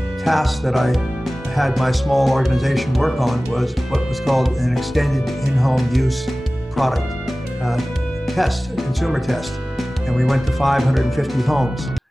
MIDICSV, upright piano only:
0, 0, Header, 1, 2, 480
1, 0, Start_track
1, 0, Tempo, 500835
1, 906, Time_signature, 4, 2, 24, 8
1, 11482, End_track
2, 0, Start_track
2, 0, Title_t, "Upright piano"
2, 0, Program_c, 0, 0
2, 724, Note_on_c, 0, 59, 94
2, 724, Note_on_c, 0, 66, 92
2, 727, Note_on_c, 0, 64, 81
2, 729, Note_on_c, 0, 67, 95
2, 730, Note_on_c, 0, 74, 104
2, 844, Note_off_c, 0, 59, 0
2, 844, Note_off_c, 0, 66, 0
2, 845, Note_off_c, 0, 64, 0
2, 847, Note_off_c, 0, 67, 0
2, 847, Note_off_c, 0, 74, 0
2, 901, Note_on_c, 0, 59, 69
2, 901, Note_on_c, 0, 64, 69
2, 902, Note_on_c, 0, 45, 66
2, 907, Note_on_c, 0, 69, 71
2, 908, Note_on_c, 0, 67, 65
2, 908, Note_on_c, 0, 73, 75
2, 1589, Note_off_c, 0, 59, 0
2, 1589, Note_off_c, 0, 64, 0
2, 1592, Note_off_c, 0, 67, 0
2, 1592, Note_off_c, 0, 69, 0
2, 1592, Note_off_c, 0, 73, 0
2, 1653, Note_off_c, 0, 45, 0
2, 2653, Note_on_c, 0, 67, 74
2, 2656, Note_on_c, 0, 59, 81
2, 2656, Note_on_c, 0, 64, 73
2, 2656, Note_on_c, 0, 69, 70
2, 2656, Note_on_c, 0, 73, 81
2, 2769, Note_off_c, 0, 67, 0
2, 2771, Note_off_c, 0, 59, 0
2, 2771, Note_off_c, 0, 64, 0
2, 2771, Note_off_c, 0, 69, 0
2, 2771, Note_off_c, 0, 73, 0
2, 2820, Note_on_c, 0, 64, 68
2, 2822, Note_on_c, 0, 60, 78
2, 2822, Note_on_c, 0, 67, 66
2, 2824, Note_on_c, 0, 50, 63
2, 2825, Note_on_c, 0, 74, 83
2, 2832, Note_on_c, 0, 69, 69
2, 3509, Note_off_c, 0, 64, 0
2, 3510, Note_off_c, 0, 60, 0
2, 3510, Note_off_c, 0, 67, 0
2, 3512, Note_off_c, 0, 74, 0
2, 3515, Note_off_c, 0, 69, 0
2, 3574, Note_off_c, 0, 50, 0
2, 4555, Note_on_c, 0, 64, 88
2, 4562, Note_on_c, 0, 60, 99
2, 4562, Note_on_c, 0, 67, 83
2, 4563, Note_on_c, 0, 71, 103
2, 4564, Note_on_c, 0, 69, 86
2, 4681, Note_off_c, 0, 64, 0
2, 4684, Note_off_c, 0, 60, 0
2, 4684, Note_off_c, 0, 67, 0
2, 4685, Note_off_c, 0, 69, 0
2, 4685, Note_off_c, 0, 71, 0
2, 4738, Note_on_c, 0, 57, 56
2, 4738, Note_on_c, 0, 69, 66
2, 4741, Note_on_c, 0, 43, 63
2, 4743, Note_on_c, 0, 64, 64
2, 4743, Note_on_c, 0, 67, 70
2, 4744, Note_on_c, 0, 74, 80
2, 4793, Note_on_c, 0, 59, 74
2, 4817, Note_off_c, 0, 57, 0
2, 5429, Note_off_c, 0, 69, 0
2, 5431, Note_off_c, 0, 64, 0
2, 5431, Note_off_c, 0, 67, 0
2, 5432, Note_off_c, 0, 74, 0
2, 5456, Note_off_c, 0, 59, 0
2, 5493, Note_off_c, 0, 43, 0
2, 6480, Note_on_c, 0, 59, 95
2, 6484, Note_on_c, 0, 64, 87
2, 6485, Note_on_c, 0, 69, 90
2, 6490, Note_on_c, 0, 67, 86
2, 6492, Note_on_c, 0, 74, 95
2, 6604, Note_off_c, 0, 59, 0
2, 6605, Note_off_c, 0, 64, 0
2, 6606, Note_off_c, 0, 69, 0
2, 6608, Note_off_c, 0, 67, 0
2, 6610, Note_off_c, 0, 74, 0
2, 6659, Note_on_c, 0, 59, 73
2, 6660, Note_on_c, 0, 64, 64
2, 6665, Note_on_c, 0, 65, 66
2, 6665, Note_on_c, 0, 68, 61
2, 6667, Note_on_c, 0, 44, 68
2, 6668, Note_on_c, 0, 73, 61
2, 6723, Note_on_c, 0, 74, 77
2, 6742, Note_off_c, 0, 73, 0
2, 7349, Note_off_c, 0, 59, 0
2, 7350, Note_off_c, 0, 64, 0
2, 7352, Note_off_c, 0, 65, 0
2, 7352, Note_off_c, 0, 68, 0
2, 7381, Note_off_c, 0, 74, 0
2, 7416, Note_off_c, 0, 44, 0
2, 8409, Note_on_c, 0, 59, 96
2, 8412, Note_on_c, 0, 64, 88
2, 8412, Note_on_c, 0, 65, 87
2, 8412, Note_on_c, 0, 68, 88
2, 8414, Note_on_c, 0, 74, 105
2, 8528, Note_off_c, 0, 59, 0
2, 8529, Note_off_c, 0, 64, 0
2, 8530, Note_off_c, 0, 65, 0
2, 8530, Note_off_c, 0, 68, 0
2, 8530, Note_off_c, 0, 74, 0
2, 8589, Note_on_c, 0, 60, 71
2, 8594, Note_on_c, 0, 64, 69
2, 8596, Note_on_c, 0, 69, 66
2, 8598, Note_on_c, 0, 45, 71
2, 8599, Note_on_c, 0, 67, 68
2, 8604, Note_on_c, 0, 76, 86
2, 9274, Note_off_c, 0, 60, 0
2, 9276, Note_off_c, 0, 64, 0
2, 9278, Note_off_c, 0, 69, 0
2, 9279, Note_off_c, 0, 67, 0
2, 9281, Note_off_c, 0, 76, 0
2, 9341, Note_off_c, 0, 45, 0
2, 10330, Note_on_c, 0, 69, 71
2, 10331, Note_on_c, 0, 60, 82
2, 10331, Note_on_c, 0, 64, 75
2, 10332, Note_on_c, 0, 79, 90
2, 10337, Note_on_c, 0, 67, 72
2, 10449, Note_off_c, 0, 60, 0
2, 10449, Note_off_c, 0, 64, 0
2, 10449, Note_off_c, 0, 69, 0
2, 10449, Note_off_c, 0, 79, 0
2, 10452, Note_off_c, 0, 67, 0
2, 10508, Note_on_c, 0, 60, 77
2, 10510, Note_on_c, 0, 66, 68
2, 10511, Note_on_c, 0, 64, 63
2, 10514, Note_on_c, 0, 73, 67
2, 10515, Note_on_c, 0, 50, 61
2, 10515, Note_on_c, 0, 71, 68
2, 10569, Note_on_c, 0, 74, 84
2, 10585, Note_off_c, 0, 73, 0
2, 11193, Note_off_c, 0, 60, 0
2, 11194, Note_off_c, 0, 66, 0
2, 11195, Note_off_c, 0, 64, 0
2, 11197, Note_off_c, 0, 71, 0
2, 11224, Note_off_c, 0, 74, 0
2, 11260, Note_off_c, 0, 50, 0
2, 11482, End_track
0, 0, End_of_file